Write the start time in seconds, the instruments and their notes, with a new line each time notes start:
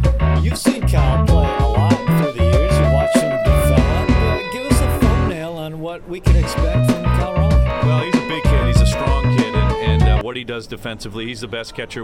0.04 muted overdriven electric guitar stroke, kick, closed hi-hat, cowbell
0.20 fingered electric bass D#2, overdriven electric guitar A3 D#4 F#4 C#5
0.35 muted overdriven electric guitar stroke, open hi-hat
0.51 muted overdriven electric guitar stroke
0.65 muted overdriven electric guitar stroke, snare, clap, closed hi-hat, cowbell
0.82 fingered electric bass B1, muted overdriven electric guitar stroke
0.96 fingered electric bass C#2, overdriven electric guitar A3 D#4 F#4 C#5, kick, open hi-hat
1.13 fingered electric bass D#2, muted overdriven electric guitar stroke
1.28 fingered electric bass E2, soprano saxophone G#4, muted overdriven electric guitar stroke, kick, closed hi-hat, cowbell
1.44 overdriven electric guitar D4 F#4 G#4 C#5
1.59 muted overdriven electric guitar stroke, kick, open hi-hat
1.75 fingered electric bass G#2, soprano saxophone B4, muted overdriven electric guitar stroke
1.91 muted overdriven electric guitar stroke, muted fingered electric bass stroke, snare, clap, closed hi-hat, cowbell
2.07 fingered electric bass E3, overdriven electric guitar D4 F#4 G#4 D5
2.22 soprano saxophone D5, muted overdriven electric guitar stroke, open hi-hat
2.38 fingered electric bass E2, soprano saxophone D5, muted overdriven electric guitar stroke
2.53 muted overdriven electric guitar stroke, kick, closed hi-hat, cowbell
2.69 fingered electric bass D2, overdriven electric guitar D4 F#4 G#4 C#5
2.84 soprano saxophone E5, muted overdriven electric guitar stroke, open hi-hat
3.01 muted overdriven electric guitar stroke
3.14 muted overdriven electric guitar stroke, snare, clap, closed hi-hat, cowbell
3.31 muted overdriven electric guitar stroke
3.45 fingered electric bass D2, overdriven electric guitar D4 F#4 G#4 C#5, soprano saxophone D5, kick, open hi-hat
3.62 fingered electric bass D2, muted overdriven electric guitar stroke
3.77 fingered electric bass E1, overdriven electric guitar D4 F#4 G#4 C#5, soprano saxophone B4, kick, snare, crash
4.08 fingered electric bass E1, overdriven electric guitar D4 F#4 G#4 C#5, kick, snare
4.70 fingered electric bass E1, overdriven electric guitar D4 F#4 G#4 D5, kick, snare
5.01 fingered electric bass E1, overdriven electric guitar D4 F#4 G#4 C#5, kick, snare, crash
6.26 fingered electric bass B1, muted overdriven electric guitar stroke, kick, closed hi-hat, crash
6.43 overdriven electric guitar B3 D#4 A4 C#5
6.57 soprano saxophone D#5, muted fingered electric bass stroke, muted overdriven electric guitar stroke, kick, open hi-hat
6.74 fingered electric bass B2, muted overdriven electric guitar stroke
6.89 muted overdriven electric guitar stroke, snare, clap, closed hi-hat
7.05 fingered electric bass B1, overdriven electric guitar B3 D#4 A4 D#5, soprano saxophone B4
7.20 soprano saxophone D5, muted overdriven electric guitar stroke, closed hi-hat
7.36 fingered electric bass D#2, muted overdriven electric guitar stroke
7.50 fingered electric bass B1, muted overdriven electric guitar stroke, kick, closed hi-hat
7.66 overdriven electric guitar B3 D#4 A4 C#5, soprano saxophone D#5
7.82 fingered electric bass B2, soprano saxophone B4, muted overdriven electric guitar stroke, open hi-hat
7.98 muted overdriven electric guitar stroke
8.13 muted overdriven electric guitar stroke, snare, clap, closed hi-hat
8.30 muted overdriven electric guitar stroke
8.44 fingered electric bass B1, overdriven electric guitar B3 D#4 A4 C#5, soprano saxophone D5, kick, closed hi-hat
8.61 fingered electric bass A1, muted overdriven electric guitar stroke
8.76 fingered electric bass B1, soprano saxophone D#5, muted overdriven electric guitar stroke, kick, closed hi-hat
8.92 overdriven electric guitar B3 D#4 A4 C#5
9.07 soprano saxophone B4, muted overdriven electric guitar stroke, muted fingered electric bass stroke, kick, open hi-hat
9.24 fingered electric bass B2, muted overdriven electric guitar stroke
9.38 muted overdriven electric guitar stroke, snare, clap, closed hi-hat
9.54 fingered electric bass B1, overdriven electric guitar B3 D#4 A4 D#5
9.69 soprano saxophone A4, muted overdriven electric guitar stroke, closed hi-hat
9.86 fingered electric bass D#2, muted overdriven electric guitar stroke
10.00 fingered electric bass B1, soprano saxophone F#4, muted overdriven electric guitar stroke, kick, closed hi-hat
10.17 soprano saxophone D#4, overdriven electric guitar D#4 A4 C#5